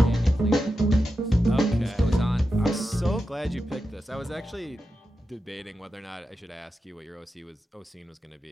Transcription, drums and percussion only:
0.00 kick loud
0.13 snare soft
0.26 kick loud
0.26 closed hi-hat medium
0.26 muted conga soft
0.41 high conga medium
0.52 snare medium
0.52 closed hi-hat medium
0.66 high conga medium
0.78 closed hi-hat medium
0.78 muted conga soft
0.78 low conga medium
0.91 kick loud
0.91 snare soft
0.91 closed hi-hat medium
0.91 high conga medium
1.05 closed hi-hat loud
1.32 kick medium
1.32 closed hi-hat medium
1.32 muted conga soft
1.45 closed hi-hat medium
1.45 high conga medium
1.59 snare loud
1.59 closed hi-hat medium
1.59 muted conga soft
1.59 high conga medium
1.72 kick medium
1.85 open hi-hat medium
1.85 muted conga soft
1.99 kick loud
2.12 kick loud
2.12 closed hi-hat loud
2.12 muted conga soft
2.12 low conga medium
2.38 kick loud
2.38 closed hi-hat medium
2.53 high conga medium
2.65 snare loud
2.65 closed hi-hat medium
2.65 muted conga soft
2.79 high conga medium
2.92 closed hi-hat medium
2.92 low conga medium
3.05 kick loud
3.05 snare soft
3.05 closed hi-hat medium
3.05 high conga medium
3.19 closed hi-hat loud
3.45 kick medium
3.45 closed hi-hat medium
3.58 closed hi-hat medium
3.58 high conga medium
3.71 snare loud
3.71 closed hi-hat medium
3.71 muted conga soft
3.71 high conga medium
3.85 kick medium
3.99 open hi-hat medium
4.24 kick loud
4.24 closed hi-hat loud
4.24 muted conga soft
4.24 low conga medium
4.38 snare soft
4.51 kick loud
4.51 closed hi-hat medium
4.51 muted conga soft
4.65 high conga medium
4.79 snare loud
4.79 closed hi-hat medium
4.90 high conga medium
5.04 closed hi-hat medium
5.04 low conga medium
5.17 kick loud
5.17 snare soft
5.17 closed hi-hat medium
5.17 high conga medium
5.31 closed hi-hat loud
5.31 muted conga soft
5.58 kick medium
5.58 closed hi-hat medium
5.58 muted conga soft
5.71 closed hi-hat medium
5.71 high conga medium
5.85 snare medium
5.85 muted conga soft
5.85 high conga medium
6.12 snare medium
6.25 snare medium

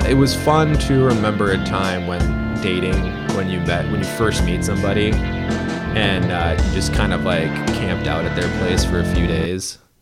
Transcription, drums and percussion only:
0.00 kick loud
0.00 closed hi-hat medium
0.37 closed hi-hat medium
0.74 kick medium
0.74 closed hi-hat medium
1.10 snare loud
1.10 closed hi-hat medium
1.46 closed hi-hat medium
1.83 closed hi-hat medium
2.20 kick loud
2.20 closed hi-hat loud
2.56 closed hi-hat medium
2.92 kick medium
2.92 closed hi-hat medium
3.29 snare loud
3.29 closed hi-hat loud
3.66 closed hi-hat medium
4.03 closed hi-hat medium
4.39 kick loud
4.39 closed hi-hat loud
4.76 closed hi-hat medium
5.12 kick medium
5.12 closed hi-hat medium
5.49 snare medium
5.68 snare medium
6.03 mid tom medium
6.22 mid tom medium
6.40 floor tom medium
6.58 kick loud
6.58 crash loud
6.95 kick medium
6.95 ride medium
7.31 ride medium
7.67 snare loud
7.67 ride loud
8.04 ride medium
8.41 ride medium
8.78 kick loud
8.78 ride loud
9.14 kick medium
9.14 ride medium

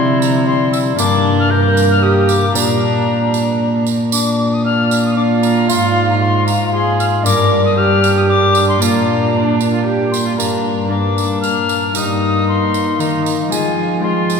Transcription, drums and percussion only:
0.22 tambourine medium
0.73 tambourine medium
0.99 tambourine medium
1.77 tambourine soft
2.29 tambourine soft
2.55 tambourine medium
3.34 tambourine soft
3.86 tambourine medium
4.12 tambourine medium
4.91 tambourine medium
5.43 tambourine medium
5.70 tambourine medium
6.48 tambourine soft
7.00 tambourine medium
7.26 tambourine medium
8.04 tambourine medium
8.55 tambourine medium
8.82 tambourine medium
9.60 tambourine soft
10.14 tambourine medium
10.40 tambourine medium
11.18 tambourine soft
11.44 tambourine soft
11.69 tambourine medium
11.95 tambourine medium
12.74 tambourine soft
13.00 tambourine soft
13.26 tambourine medium
13.52 tambourine medium
14.30 tambourine soft

